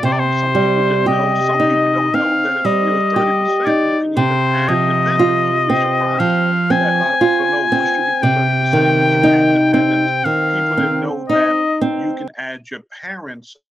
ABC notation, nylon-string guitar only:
X:1
M:4/4
L:1/8
Q:1/4=59
K:Cm
V:1 name="Nylon-string guitar"
C, G, G E C G, G E | C, F, F C F, C F C | C, E, E C E, C E C |]